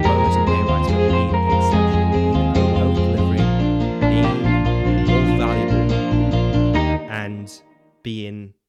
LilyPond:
<<
  \new Staff \with { instrumentName = "Clean electric guitar" } { \time 4/4 \key bes \mixolydian \tempo 4 = 143 bes'4 c''4 aes'8 c''8 bes'4 | aes'2 r2 | r4. d'8 g'8 f'4. | f'2. r4 |
ees'8 r2. r8 | }
  \new Staff \with { instrumentName = "Clean electric guitar" } { \time 4/4 \key bes \mixolydian aes8 aes8 c'8 f'8 c'8 f'8 c'8 f'8 | aes8 aes8 c'8 f'8 c'8 f'8 c'8 f'8 | <f f'>8 d'8 bes8 d'8 f'8 d'8 f'8 c'16 d'16 | <f f'>8 d'8 bes8 d'8 f'8 d'8 f'8 d'8 |
<ees bes ees' g'>8 r2. r8 | }
  \new Staff \with { instrumentName = "Steel-string acoustic guitar" } { \time 4/4 \key bes \mixolydian <f, c f aes c' aes'>8 <f aes c' aes'>8 <f aes c' aes'>8 <f aes c' aes'>8 <f, c f aes c' aes'>8 <f aes c' aes'>8 <f aes c' aes'>8 <f aes c' aes'>8 | <f, c f aes c' aes'>8 <f aes c' aes'>8 <f aes c' aes'>8 <f aes c' aes'>8 <f, c f aes c' aes'>8 <f aes c' aes'>8 <f aes c' aes'>8 <f aes c' aes'>8 | <bes, f bes d' f'>8 <bes d' f'>8 <f bes d' f'>8 <bes d' f'>8 <bes, f bes d' f'>8 <bes d' f'>8 <f bes d' f'>8 <bes d' f'>8 | <bes, f bes d' f'>8 <bes d' f'>8 <f bes d' f'>8 <bes d' f'>8 <bes, f bes d' f'>8 <bes d' f'>8 <f bes d' f'>8 <bes d' f'>8 |
<ees bes ees' g'>8 r2. r8 | }
  \new Staff \with { instrumentName = "Fingered electric bass" } { \clef bass \time 4/4 \key bes \mixolydian f,8 f,8 f,8 ees,8 f,8 f,8 f,8 f,8 | f,8 f,8 f,8 ees,8 f,8 f,8 f,8 f,8 | bes,,4~ bes,,16 r16 bes,,8. r16 bes,,8 bes,,8 bes,,8 | bes,,4~ bes,,16 r16 bes,,8. r16 bes,,8 bes,,8 bes,,8 |
ees,8 r2. r8 | }
>>